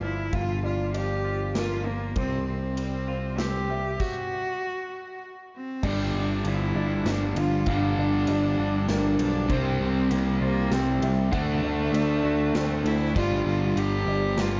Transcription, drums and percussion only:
0.33 kick medium
0.33 ride soft
0.94 ride soft
1.55 snare medium
1.55 ride soft
2.16 kick medium
2.16 ride medium
2.77 ride medium
3.39 snare medium
3.39 ride soft
4.00 kick medium
4.00 crash medium
5.83 kick loud
5.83 crash medium
6.45 ride medium
7.06 snare medium
7.06 ride medium
7.36 ride medium
7.66 kick medium
7.66 ride medium
8.27 ride medium
8.89 snare medium
8.89 ride medium
9.19 ride medium
9.50 kick medium
9.50 ride medium
10.11 ride medium
10.72 snare medium
10.72 ride medium
11.02 ride medium
11.33 kick loud
11.33 ride medium
11.94 ride medium
12.55 snare medium
12.55 ride medium
12.86 ride medium
13.16 kick loud
13.16 ride medium
13.77 ride medium
14.38 snare medium
14.38 ride medium

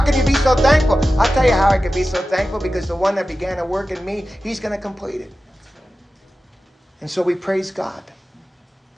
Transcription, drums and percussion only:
0.12 open hi-hat loud
0.27 kick medium
0.27 closed hi-hat medium
0.35 clap loud
0.35 closed hi-hat medium
0.57 open hi-hat medium
0.72 kick loud
0.80 closed hi-hat medium
1.02 kick loud
1.02 open hi-hat medium
1.25 clap loud
1.25 closed hi-hat medium
1.48 open hi-hat medium
1.62 closed hi-hat soft
1.70 kick loud
1.70 closed hi-hat medium
1.93 open hi-hat loud
2.07 closed hi-hat medium
2.15 clap loud
2.15 closed hi-hat medium
2.38 kick medium
2.38 open hi-hat medium
2.60 closed hi-hat medium
2.83 kick loud
2.83 open hi-hat loud
3.06 clap loud
3.06 closed hi-hat medium
3.28 open hi-hat medium
3.42 closed hi-hat soft
3.51 kick loud
3.51 closed hi-hat medium
3.73 open hi-hat loud
3.87 kick medium
3.87 closed hi-hat medium
3.96 clap loud
3.96 closed hi-hat medium
4.18 open hi-hat medium
4.33 kick loud
4.41 closed hi-hat medium
4.64 kick medium
4.64 open hi-hat loud
4.86 clap loud
4.86 closed hi-hat medium
5.09 open hi-hat medium
5.23 closed hi-hat soft
5.31 kick loud
5.31 closed hi-hat medium
5.54 open hi-hat loud
5.68 closed hi-hat medium
5.76 clap loud
5.76 closed hi-hat medium
5.99 kick medium
5.99 open hi-hat medium
6.21 closed hi-hat medium
6.44 kick loud
6.44 open hi-hat loud
6.66 clap loud
6.66 closed hi-hat medium
6.89 open hi-hat medium
7.03 closed hi-hat soft

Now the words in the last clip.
can you be so thankful? I'll tell you how I can be so thankful because the one that began to work in me, he's going to complete it. And so we praise God.